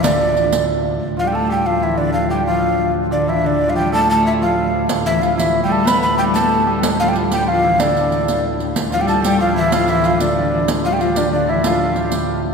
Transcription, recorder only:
X:1
M:6/8
L:1/16
Q:3/8=124
K:Ddor
V:1 name="Recorder"
d8 z4 | z2 f g a2 g2 f2 e2 | d2 f2 g2 f6 | z2 d2 e2 d3 f g2 |
a2 a2 e2 f6 | z2 e2 f2 e3 g a2 | b2 b2 g2 a6 | z2 f g z2 g2 f4 |
d8 z4 | z2 f g a2 g2 f2 e2 | f2 e2 f2 d6 | z2 f g f2 d2 d2 e2 |
f6 z6 |]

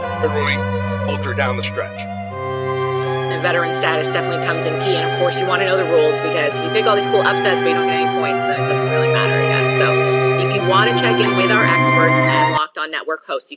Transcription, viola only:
X:1
M:6/8
L:1/16
Q:3/8=58
K:Cm
V:1 name="Viola"
=B8- B z3 | G6 G6 | A6 A6 | G12 |
G2 B2 A2 G6 | F6 E6 |]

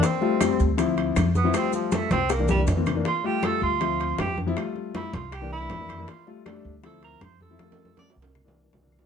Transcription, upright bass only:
X:1
M:4/4
L:1/8
Q:1/4=159
K:F
V:1 name="Upright bass" clef=bass
z3 D,,3 F,,2 | z3 C,,3 F,,2 | z3 D,,3 F,,2 | z3 C,,3 F,,2 |
z3 D,,3 F,,2 | z3 C,,3 C,,2 |]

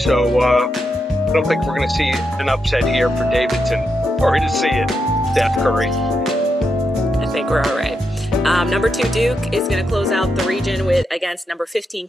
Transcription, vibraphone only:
X:1
M:4/4
L:1/8
Q:"Swing 16ths" 1/4=87
K:Em
V:1 name="Vibraphone"
d _e2 e ^g3 z | [K:Am] e e3 g2 a g | f2 d e4 z | z8 |]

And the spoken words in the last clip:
So uh, I don't think we're going to see an upset here for Davidson. Sorry to see it, Steph Curry. I think we're all right. Um, number two, Duke is going to close out the region with against number 15,